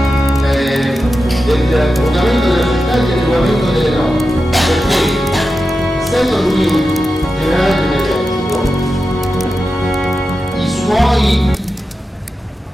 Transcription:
0.00 0.52 C#2 loud
0.00 0.09 C#3 medium
0.00 0.32 G#3 medium
0.00 0.57 C#4 loud
0.00 0.72 E4 loud
0.00 0.99 C#5 medium
0.00 0.99 D#5 medium
0.00 0.99 D#6 medium
0.09 0.55 C#3 medium
0.32 0.78 G#3 medium
0.56 1.02 C#3 medium
0.56 1.53 A#3 loud
0.80 1.02 G#3 soft
1.02 3.36 B1 loud
1.02 1.49 B2 medium
1.02 3.83 F#4 loud
1.02 4.79 C#5 medium
1.02 4.79 D#5 medium
1.02 11.55 C#6 medium
1.25 1.71 F#3 medium
1.50 1.96 B2 medium
1.50 1.98 B3 medium
1.72 2.19 F#3 medium
1.97 2.43 B2 medium
1.97 2.95 C#4 medium
2.21 2.67 F#3 medium
2.45 2.91 B2 soft
2.69 3.15 F#3 soft
2.93 3.39 B2 medium
2.93 3.64 B3 medium
3.16 3.63 F#3 soft
3.39 4.31 F#1 medium
3.39 3.86 B2 medium
3.64 4.10 F#3 medium
3.64 3.76 B3 medium
3.88 4.34 B2 medium
3.88 4.39 D#4 medium
3.88 4.79 F#4 medium
4.11 4.58 F#3 medium
4.35 4.80 E1 medium
4.35 4.82 B2 medium
4.35 5.35 C#4 medium
4.59 4.82 F#3 soft
4.83 7.18 F#1 loud
4.83 5.05 F#3 medium
4.83 6.47 G#4 loud
4.83 11.55 A#4 medium
4.83 11.55 F#5 medium
5.06 5.29 F#3 soft
5.31 5.52 F#3 medium
5.31 6.30 E4 medium
5.54 5.77 F#3 medium
5.79 6.01 F#3 medium
6.02 6.25 F#3 medium
6.26 6.49 F#3 medium
6.26 7.25 D#4 medium
6.51 6.96 F#3 soft
6.74 10.48 C#4 medium
6.74 11.55 F#4 loud
6.97 7.20 F#3 soft
7.21 8.13 G#1 medium
7.21 7.44 F#3 medium
7.21 8.18 C#4 medium
7.45 7.68 F#3 medium
7.69 7.91 F#3 medium
7.92 8.15 F#3 medium
8.17 8.39 F#3 medium
8.17 9.15 A#3 medium
8.41 8.85 F#3 medium
8.63 10.95 F#1 loud
8.63 11.55 C#3 medium
8.87 9.09 F#3 medium
9.11 9.33 F#3 medium
9.11 9.62 B3 medium
9.34 9.57 F#3 medium
9.58 9.80 F#3 medium
9.58 10.53 C#4 loud
9.82 10.04 F#3 medium
10.05 10.27 F#3 medium
10.29 10.75 F#3 soft
10.53 11.20 A#3 medium
10.53 11.55 C#4 medium
10.76 10.98 F#3 medium
10.99 11.55 C#2 loud
10.99 11.21 F#3 medium
11.23 11.45 F#3 medium
11.23 11.49 A#3 medium
11.46 11.55 F#3 medium
11.46 11.55 C#4 medium

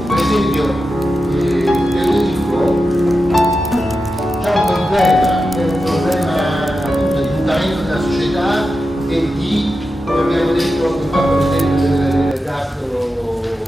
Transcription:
0.00 0.13 B1 medium
0.00 0.13 B2 soft
0.00 0.14 G#3 soft
0.00 0.14 D4 soft
0.00 0.14 G#4 medium
0.00 0.14 D6 loud
0.10 1.65 C#2 medium
0.10 1.68 C#6 loud
0.52 1.13 G#2 soft
0.90 1.25 F3 soft
0.90 1.25 C#4 soft
0.90 1.25 G#4 soft
1.29 1.94 F3 soft
1.67 3.32 C#2 medium
1.67 2.94 G#5 medium
2.10 2.78 G#2 medium
2.52 2.90 F3 medium
2.52 2.90 C#4 soft
2.52 2.91 G#4 medium
2.94 3.36 F3 soft
3.30 4.94 D2 medium
3.34 4.57 A5 loud
3.76 4.41 A2 soft
4.18 4.54 A3 soft
4.18 4.54 D4 soft
4.18 4.55 F#4 soft
4.56 5.01 A3 medium
4.56 5.00 G#5 loud
4.99 6.86 B1 medium
4.99 6.38 F#5 medium
5.45 6.19 F#2 soft
5.90 6.35 G#3 soft
5.90 6.35 D4 soft
5.90 6.35 G#4 soft
6.36 6.90 G#3 soft
6.36 6.89 D5 medium
6.84 8.90 C#2 medium
6.84 10.62 C#5 medium
7.44 8.25 G#2 soft
7.93 8.41 G#3 soft
7.93 8.41 C#4 soft
7.93 8.41 F4 soft
8.46 9.29 G#3 soft
8.97 11.10 C#2 soft
9.51 10.42 G#2 soft
10.07 10.60 G#3 soft
10.07 10.60 C#4 soft
10.07 10.60 F4 soft
10.07 11.10 D5 medium
10.07 11.13 D6 medium
10.63 11.14 G#3 soft
11.13 11.60 F#1 medium
11.13 11.61 F#2 medium
11.13 12.31 C#5 medium
11.13 12.31 C#6 loud
11.62 12.05 C#4 soft
11.62 12.05 F#4 soft
12.09 12.31 A3 soft
12.09 12.31 C#4 soft
12.09 12.31 F#4 soft

